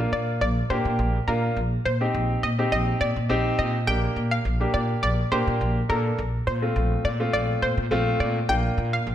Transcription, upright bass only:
0.12 0.43 A#2 medium
0.41 0.60 A#1 loud
0.70 0.80 A#2 medium
0.85 1.00 A#2 medium
0.99 1.18 A#1 loud
1.28 1.47 A#2 medium
1.57 1.75 A#1 loud
1.86 2.04 A#2 medium
2.15 2.33 A#1 loud
2.43 2.62 A#2 medium
2.72 2.91 A#1 loud
3.01 3.11 A#2 medium
3.16 3.25 A#2 medium
3.30 3.49 A#1 medium
3.59 3.89 A#2 loud
3.87 4.06 A#1 loud
4.16 4.35 A#2 medium
4.45 4.64 A#1 medium
4.74 4.93 A#2 loud
5.03 5.22 A#1 loud
5.32 5.42 A#2 loud
5.47 5.56 A#2 medium
5.61 5.80 A#1 loud
5.90 6.08 A#2 loud
6.19 6.37 A#1 medium
6.47 6.66 A#2 medium
6.76 6.95 A#1 medium
7.05 7.23 A#2 loud
7.33 7.52 A#1 loud
7.62 7.72 A#2 medium
7.77 7.86 A#2 medium
7.91 8.10 A#1 loud
8.20 8.39 A#2 loud
8.49 8.68 A#1 loud
8.78 8.96 A#2 medium
9.07 9.15 A#1 medium

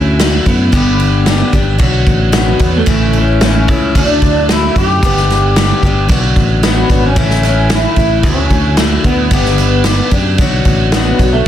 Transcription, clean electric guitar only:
0.00 0.17 C#4 medium
0.48 1.51 B3 loud
2.38 2.74 B3 medium
2.77 3.17 A3 medium
3.18 3.41 C#4 medium
3.44 3.99 C#4 loud
3.97 4.52 D4 loud
4.53 4.77 E4 medium
4.78 5.80 G4 loud
6.65 7.06 B3 medium
7.06 7.43 C#4 medium
7.47 7.73 C#4 medium
7.75 8.28 E4 loud
8.29 8.77 C#4 medium
9.05 10.09 B3 loud
10.94 11.31 B3 loud
11.33 11.47 A3 medium

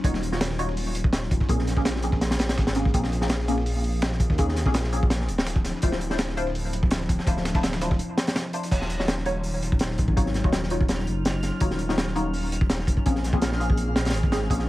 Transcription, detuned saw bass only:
0.04 1.39 D#1 loud
1.49 2.38 A#1 loud
2.40 2.58 A#1 medium
2.58 2.93 G#1 loud
2.94 4.29 A#1 loud
4.30 4.64 D#2 loud
4.65 5.30 A#1 loud
5.28 5.73 D1 medium
5.83 7.18 D1 loud
7.27 7.99 D1 loud
8.71 10.06 D#1 loud
10.08 10.43 G#1 loud
10.44 11.08 D#1 loud
11.07 11.51 F#1 medium
11.61 12.96 D#1 loud
13.06 13.95 A#1 loud
13.96 14.13 A#1 medium
14.14 14.49 G#1 loud
14.50 14.68 A#1 loud

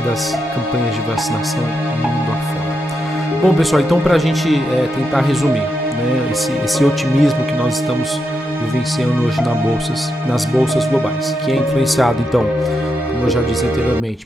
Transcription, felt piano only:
0.00 0.36 G5 medium
0.33 1.22 F5 medium
1.18 2.03 G#5 loud
2.04 3.36 G#5 medium
3.31 3.76 G#4 medium
3.74 5.51 C5 medium
5.45 6.34 D#5 loud
6.31 6.76 C5 medium
6.75 7.20 C#5 medium
7.17 9.76 D#5 medium
9.38 10.65 F5 medium
10.69 11.58 D#5 medium
11.57 12.45 C#5 medium
12.41 13.29 C5 medium
13.27 14.00 A#4 medium

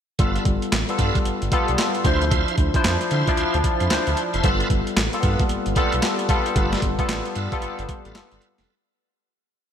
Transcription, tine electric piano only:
0.19 0.63 G3 medium
0.19 0.63 B3 medium
0.19 0.63 F4 medium
0.19 0.63 A4 medium
0.89 1.27 G3 medium
0.89 1.27 B3 medium
0.89 1.27 F4 medium
0.89 1.27 A4 medium
1.52 1.86 G3 loud
1.52 1.86 B3 medium
1.52 1.87 F4 medium
1.52 1.87 A4 loud
2.05 2.58 F3 loud
2.05 2.58 D4 medium
2.05 2.58 E4 medium
2.05 2.59 C5 loud
2.75 3.06 F3 medium
2.75 3.06 D4 medium
2.75 3.06 E4 medium
2.75 3.06 C5 loud
3.28 3.66 F3 loud
3.28 3.66 D4 medium
3.28 3.66 E4 medium
3.28 3.66 D5 loud
3.91 4.25 F3 medium
3.91 4.25 D4 medium
3.91 4.25 E4 medium
3.91 4.25 C5 medium
4.43 4.87 G3 medium
4.43 4.88 B3 medium
4.43 4.88 F4 medium
4.43 4.88 A4 medium
5.13 5.51 G3 medium
5.13 5.18 A#3 medium
5.13 5.52 F4 medium
5.13 5.52 A4 loud
5.20 5.55 B3 medium
5.76 6.11 G3 loud
5.76 6.11 B3 medium
5.76 6.11 F4 medium
5.76 6.11 A4 loud
6.29 6.73 G3 loud
6.29 6.73 B3 medium
6.29 6.74 F4 medium
6.29 6.74 A4 loud
6.99 7.30 G3 medium
6.99 7.30 B3 medium
6.99 7.31 F4 medium
6.99 7.31 A4 loud
7.52 7.90 G3 medium
7.52 7.90 B3 medium
7.52 7.90 F4 medium
7.52 7.90 A4 loud
8.15 8.50 G3 medium
8.15 8.50 B3 medium
8.15 8.50 F4 medium
8.15 8.50 A4 medium

